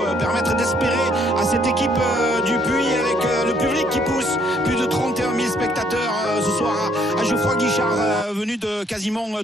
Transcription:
<<
  \new Staff \with { instrumentName = "Flute" } { \time 6/8 \key ees \minor \tempo 4. = 58 aes''16 bes''16 aes''16 bes''16 aes''16 bes''16 aes''16 bes''16 aes''16 bes''16 aes''16 bes''16 | ges''16 bes''16 ges''16 bes''16 ges''16 bes''16 ges''16 bes''16 ges''16 bes''16 ges''16 bes''16 | ges''16 bes''16 ges''16 bes''16 ges''16 bes''16 ges''16 bes''16 ges''16 bes''16 ges''16 bes''16 | aes''16 ces'''16 aes''16 ces'''16 aes''16 ces'''16 aes''16 ces'''16 aes''16 ces'''16 aes''16 ces'''16 | }
  \new Staff \with { instrumentName = "Oboe" } { \time 6/8 \key ees \minor bes'4. aes'4. | bes'4 ces''16 des''16 ees''4 ces''8 | bes'4 r8 ges'4. | ees''8 des''8 ees''8 f''4 ges''8 | }
  \new Staff \with { instrumentName = "Clarinet" } { \time 6/8 \key ees \minor d'16 f'16 d'16 f'16 d'16 f'16 d'16 f'16 d'16 f'16 d'16 f'16 | ees'16 ges'16 ees'16 ges'16 ees'16 ges'16 ees'16 ges'16 ees'16 ges'16 ees'16 ges'16 | ees'16 ges'16 ees'16 ges'16 ees'16 ges'16 ees'16 ges'16 ees'16 ges'16 ees'16 ges'16 | ees'16 f'16 ees'16 f'16 ees'16 f'16 ees'16 f'16 ees'16 f'16 ees'16 f'16 | }
  \new Staff \with { instrumentName = "French horn" } { \clef bass \time 6/8 \key ees \minor bes16 aes16 bes16 aes16 bes16 aes16 bes16 aes16 bes16 aes16 bes16 aes16 | ees16 ges16 ees16 ges16 ees16 ges16 ees16 ges16 ees16 ges16 ees16 ges16 | ees16 ges16 ees16 ges16 ees16 ges16 ees16 ges16 ees16 ges16 ees16 ges16 | ees16 f16 ees16 f16 ees16 f16 ees16 f16 ees16 f16 ees16 f16 | }
  \new Staff \with { instrumentName = "Bassoon" } { \clef bass \time 6/8 \key ees \minor f,2. | ees,2. | ges,2~ ges,8 r8 | aes,2. | }
>>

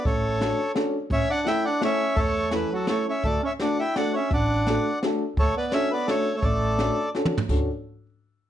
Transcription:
<<
  \new Staff \with { instrumentName = "Accordion" } { \time 3/4 \key d \major \tempo 4 = 169 <a' cis''>2 r4 | <cis'' e''>8 <d'' fis''>8 <e'' g''>8 <d'' fis''>8 <cis'' e''>4 | <a' cis''>4 <e' b'>8 <fis' a'>8 <a' cis''>8 <cis'' e''>8 | <a' d''>8 <cis'' e''>8 <d'' fis''>8 <e'' g''>8 <d'' fis''>8 <cis'' e''>8 |
<d'' fis''>2 r4 | <a' cis''>8 <b' d''>8 <cis'' e''>8 <b' d''>8 <a' cis''>8. <a' cis''>16 | <a' d''>2 r4 | r2. | }
  \new Staff \with { instrumentName = "Upright piano" } { \time 3/4 \key d \major r4 <cis' d' fis' a'>8 r8 <cis' d' fis' a'>8 r8 | r4 <a cis' e' a'>8 r8 <a cis' e' a'>8 r8 | r4 <a cis' e' a'>8 r8 <a cis' e' a'>8 r8 | r4 <a d' fis' a'>8 r8 <a d' fis' a'>8 r8 |
r4 <a d' fis' a'>8 r8 <a d' fis' a'>8 r8 | r4 <cis' d' fis' a'>8 r8 <cis' d' fis' a'>8 r8 | r4 <cis' d' fis' a'>8 r8 <cis' d' fis' a'>8 r8 | <cis' d' fis' a'>8 r2 r8 | }
  \new Staff \with { instrumentName = "Clarinet" } { \time 3/4 \key d \major a2 r4 | cis'8 d'8 e'8 d'8 cis'4 | a4 e8 fis8 a8 cis'8 | a8 cis'8 d'8 e'8 d'8 cis'8 |
d'2 r4 | a8 b8 cis'8 b8 a8. a16 | a2 r4 | r2. | }
  \new Staff \with { instrumentName = "Upright bass" } { \clef bass \time 3/4 \key d \major a,,2 r4 | a,,8 r2 r8 | e,2 r4 | d,8 r2 r8 |
a,,2 r4 | d,8 r2 r8 | a,,2 r4 | d,8 r2 r8 | }
  \new DrumStaff \with { instrumentName = "Drums" } \drummode { \time 3/4 <hh bd>4 <hh sn>4 <hh sn>4 | <hh bd>4 <hh sn>4 <hh sn>4 | <hh bd>4 <hh sn>4 <hh sn>4 | <hh bd>4 <hh sn>4 <hh sn>4 |
<hh bd>4 <hh sn>4 <hh sn>4 | <hh bd>4 <hh sn>4 <hh sn>4 | <hh bd>4 <hh sn>4 \tuplet 3/2 { sn8 toml8 tomfh8 } | <cymc bd>4 r4 r4 | }
>>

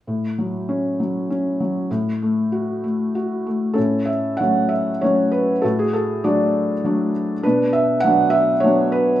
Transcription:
<<
  \new Staff \with { instrumentName = "Felt piano" } { \time 3/4 \key a \major \tempo 4 = 98 << { r2. | r2. | a'8 e''8 fis''8 e''8 cis''8 b'8 | a'16 gis'16 a'8 d''4. r8 |
b'8 e''8 fis''8 e''8 cis''8 b'8 | } \\ { r2. | r2. | cis'4. r4. | fis'4 fis'4. r8 |
d'4. r4. | } >> }
  \new Staff \with { instrumentName = "Felt piano" } { \time 3/4 \key a \major a,8 fis8 cis'8 fis8 cis'8 fis8 | a,8 a8 fis'8 a8 fis'8 a8 | a,4 <fis a cis'>4 <fis a cis'>4 | a,4 <fis a d'>4 <fis a d'>4 |
b,4 <fis b d'>4 <fis b d'>4 | }
>>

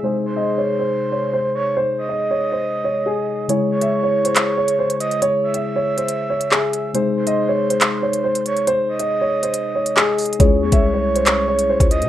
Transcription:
<<
  \new Staff \with { instrumentName = "Grand piano" } { \time 4/4 \key cis \minor \tempo 4 = 139 bis'8. dis''8 cis''8 bis'8. cis''8 bis'4 | bis'8. dis''8 cis''8 bis'8. cis''8 gis'4 | cis''8. e''8 cis''8 bis'8. cis''8 bis'4 | cis''8. e''8 cis''8 bis'8. cis''8 gis'4 |
bis'8. dis''8 cis''8 bis'8. cis''8 bis'4 | bis'8. dis''8 cis''8 bis'8. cis''8 gis'4 | cis''8. e''8 cis''8 bis'8. cis''8 bis'4 | }
  \new Staff \with { instrumentName = "Soft synth lead" } { \time 4/4 \key cis \minor r8 bis'2. cis''8 | r8 dis''2.~ dis''8 | r8 cis''2. dis''8 | r8 e''2.~ e''8 |
r8 bis'2. cis''8 | r8 dis''2.~ dis''8 | r8 cis''2. dis''8 | }
  \new Staff \with { instrumentName = "Synth keys" } { \time 4/4 \key cis \minor <bis, gis dis' gis'>1~ | <bis, gis dis' gis'>1 | <cis gis e' gis'>1~ | <cis gis e' gis'>1 |
<bis, gis dis' gis'>1~ | <bis, gis dis' gis'>1 | <gis cis' e' gis'>1 | }
  \new Staff \with { instrumentName = "808-style bass" } { \clef bass \time 4/4 \key cis \minor r1 | r1 | r1 | r1 |
r1 | r1 | cis,8 e,16 bis,,2~ bis,,8 cis,8 cis16 | }
  \new DrumStaff \with { instrumentName = "Drums" } \drummode { \time 4/4 r4 r4 r4 r4 | r4 r4 r4 r4 | hh8. hh16 r8. hh16 <hc hh>8. hh16 r16 hh16 hh16 hh16 | hh8. hh16 r8. hh16 hh8. hh16 hc8 hh8 |
hh8. hh16 r8. hh16 <hc hh>8. hh16 r16 hh16 hh16 hh16 | hh8. hh16 r8. hh16 hh8. hh16 \tuplet 3/2 { hc16 r16 r16 <hh hho>16 hh16 hh16 } | <hh bd>8. <hh bd>16 r8. hh16 <hc hh>8. hh16 r16 <hh bd>16 hh16 hh16 | }
>>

